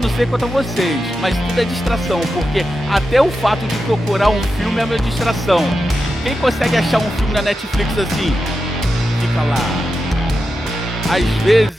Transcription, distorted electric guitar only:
\new Staff \with { instrumentName = "Distorted electric guitar" } { \clef bass \time 4/4 \key d \minor \tempo 4 = 82 bes,16 bes,16 bes,8 bes8. f8. f8. d8. | c4 bes,16 bes,8 g16 g,16 f16 d16 bes,8. f8 | d,16 d,16 d,8 e,8 d,16 c16 r8 d,16 d,16 d,16 f,8. | bes,4 f,8. e,16 d,8 bes,8. a,8. | }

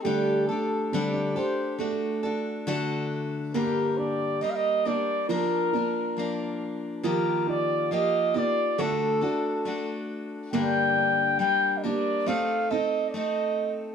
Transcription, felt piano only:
\new Staff \with { instrumentName = "Felt piano" } { \time 4/4 \key g \minor \tempo 4 = 69 <a g'>8 a8 c'16 d'16 g'8 a8 d'8 fis'4 | bes8 d'4 <bes d' g'>8 f8 <f bes d'>4. | f8 ees'4 <bes ees' g'>8 a8 <a d' fis'>4. | bes8 d'4 <bes d' g'>8 c'8 <c' ees' a'>4. | }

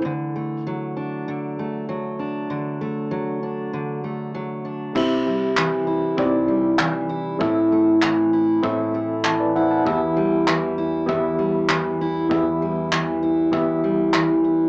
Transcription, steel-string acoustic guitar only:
\new Staff \with { instrumentName = "Steel-string acoustic guitar" } { \clef bass \time 4/4 \key e \minor \tempo 4 = 98 d8 a8 fis8 d'8 d8 a8 fis8 d'8 | d8 a8 fis8 d'8 d8 a8 fis8 d'8 | <c e'>8 g8 e8 e'8 c8 g8 e8 e'8 | <a, e'>8 a8 e8 e'8 a,8 a8 e8 e'8 |
<e, e'>8 g8 e8 e'8 e,8 g8 e8 e'8 | <e, e'>8 g8 e8 e'8 e,8 g8 e8 e'8 | }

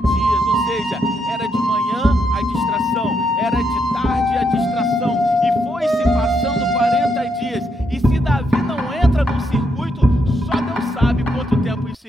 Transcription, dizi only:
\new Staff \with { instrumentName = "Dizi" } { \time 4/4 \tempo 4 = 120 c'''4 bes''4 bes''4 c'''4 | c'''4 bes''4 bes''4 c'''4 | g''4 f''4 f''4 r8 ees''8 | f''2. r4 |
r1 | r1 | }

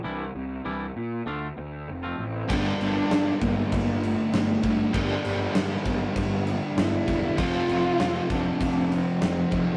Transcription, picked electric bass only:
\new Staff \with { instrumentName = "Picked electric bass" } { \clef bass \time 4/4 \key g \dorian \tempo 4 = 98 c,8 c,8 c,8 bes,8 d,8 d,8 f,,8 a,,8 | g,,8 g,,8 g,8 g,,8 g,,4 g,,8 g,,8 | g,,8 g,,8 g,8 g,,8 g,,4 g,,8 e,,8 | f,,8 f,,8 f,8 f,,8 f,,4 f,,8 f,,8 | }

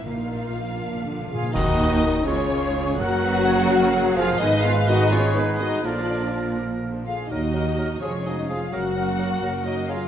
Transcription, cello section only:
\new Staff \with { instrumentName = "Cello section" } { \clef bass \time 6/8 \key ees \minor \tempo 4. = 83 bes,4. bes,8 d8 bes,8 | ees,4. des,4. | ges,2~ ges,8 f,8 | aes,2. |
bes,2~ bes,8 r8 | ees,4. f,4. | ges,4. ges,4. | }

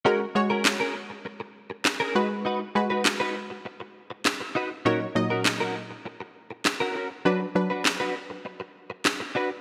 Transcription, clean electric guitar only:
\new Staff \with { instrumentName = "Clean electric guitar" } { \time 4/4 \key fis \major \tempo 4 = 100 <cis' gis' ais'>16 r8 <cis' gis' ais'>16 r16 <cis' gis' ais'>16 r4. r16 <cis' gis' ais'>16 <dis' fis' b'>16 r16 | <dis' fis' b'>16 r8 <dis' fis' b'>16 r16 <dis' fis' b'>16 r2 <dis' fis' b'>16 r16 | <cis' fis' ais'>16 r8 <cis' fis' ais'>16 r16 <cis' fis' ais'>16 r4. r16 <cis' fis' ais'>16 <cis' fis' ais'>16 r16 | <d' fis' b'>16 r8 <d' fis' b'>16 r16 <d' fis' b'>16 r2 <d' fis' b'>16 r16 | }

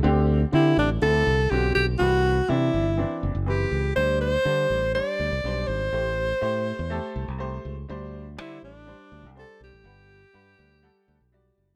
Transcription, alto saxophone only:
\new Staff \with { instrumentName = "Alto saxophone" } { \time 4/4 \key d \mixolydian \tempo 4 = 122 r4 e'8 d'8 a'4 g'8 g'8 | fis'4 e'4. r8 g'4 | c''8 c''4. d''4. c''8~ | c''2.~ c''8 r8 |
r4 e'8 d'4. a'8 g'8~ | g'2.~ g'8 r8 | }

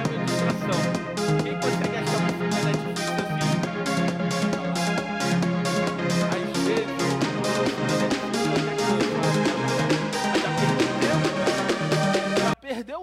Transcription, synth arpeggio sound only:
\new Staff \with { instrumentName = "Synth arpeggio sound" } { \clef bass \time 4/4 \key f \minor \tempo 4 = 134 ees16 f16 f'16 f16 aes16 ees16 ees16 f16 f'16 f16 aes16 ees16 ees16 f16 f'16 f16 | aes16 ees16 ees16 f16 f'16 f16 aes16 ees16 ees16 f16 f'16 f16 aes16 ees16 ees16 f16 | des''16 aes16 des'16 f16 f16 aes16 des''16 aes16 des'16 f16 f16 aes16 des''16 aes16 des'16 f16 | f16 aes16 des''16 aes16 des'16 f16 f16 aes16 des''16 aes16 f16 f'16 f''16 des''16 aes'16 aes'16 |
ees16 aes16 aes'16 aes16 bes16 ees16 ees16 aes16 aes'16 aes16 bes16 ees16 ees16 aes16 aes'16 aes16 | bes16 ees16 ees16 aes16 aes'16 aes16 bes16 ees16 ees16 aes16 aes'16 aes16 bes16 ees16 ees16 aes16 | g'16 g16 bes16 ees16 ees16 g16 g'16 g16 bes16 ees16 ees16 g16 g'16 g16 bes16 ees16 | }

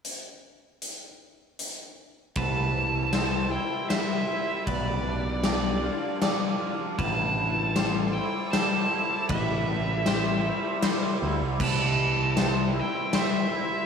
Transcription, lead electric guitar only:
\new Staff \with { instrumentName = "Lead electric guitar" } { \time 3/4 \key c \major \tempo 4 = 78 r2. | a''4. g''8 e''4 | d''2~ d''8 r8 | a''4. g''8 a''4 |
e''2 r4 | a''4. g''8 e''4 | }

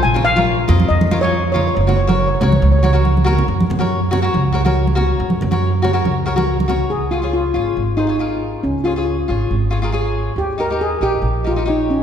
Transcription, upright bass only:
\new Staff \with { instrumentName = "Upright bass" } { \clef bass \time 4/4 \key ges \lydian \tempo 4 = 139 bes,,4. f,8 f,2 | ges,,4. des,8 des,2 | ges,8 ges,4. des,2 | ges,8 ges,4. des,2 |
des,4. aes,,8 aes,,2 | des,4. aes,,8 aes,,2 | ees,4. bes,,8 bes,,2 | }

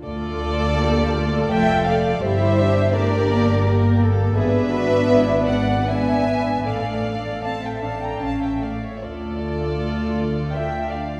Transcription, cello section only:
\new Staff \with { instrumentName = "Cello section" } { \time 3/4 \key d \minor \tempo 4 = 80 f'4 g'8 a'4. | g'2 bes'8 a'8 | gis'8 fis'8 e'8 d'8 b'4 | a'2~ a'8 r8 |
r4 f'4 d'4 | }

